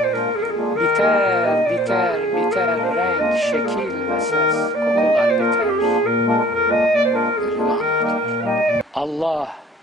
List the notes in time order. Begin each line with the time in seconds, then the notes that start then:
Already playing: A#2
0.04 C5
0.13 G#3 A#3 D4 F4 A#4
0.35 F2 G#4
0.43 A#4
0.50 G#4
0.56 G#3 A#3 D4 F4
0.77 D#3 A#4
1.00 G3 A#3 D#4 G4 A#4
1.24 A#2
1.44 G3 A#3 D#4 G4 D#5
1.66 A#2 D5
1.78 C5
1.88 F3 A#3 D4 F4 A#4
2.10 F2 G#4
2.32 F3 A#3 D4 F4
2.52 A#2 A#4
2.76 G#3 A#3 D4 F4 A#4
2.84 C5
2.90 A#4
2.98 F2
3.19 G#3 A#3 D4 F4 D#5
3.41 A#2 D5
3.53 A#4
3.63 G#3 A#3 D4 F4 G#4
3.79 C5
3.85 F2 A#4
4.07 G#3 A#3 D4 F4
4.29 D#3 A#4
4.50 G3 A#3 D#4 G4 A#4
4.72 A#2 D5
4.94 G3 A#3 D#4 G4 D#5
5.16 A#2 D5
5.31 C5
5.37 F3 A#3 D4 F4 A#4
5.60 F2 G#4
5.70 G4
5.79 F3 A#3 D4 F4 G#4
6.03 A#2 A#4
6.26 G#3 A#3 D4 F4 A#4
6.38 A#4
6.49 F2
6.55 A#4
6.67 G#3 A#3 D4 F4 D#5
6.91 A#2
6.95 D5
7.05 C5
7.12 G#3 A#3 D4 F4 A#4
7.35 F2 G#4
7.56 G#3 A#3 D4 F4 G#4
7.79 D#3 A#4
8.00 G3 A#3 D#4 G4
8.04 A#4
8.23 A#2
8.41 G3 A#3 D#4 F5
8.46 G4 D#5
8.66 A#2 D5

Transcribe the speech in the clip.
Biter, biter, biter, renk, şekil ve ses, kokular biter. Ölümü anlatıyor. Allah,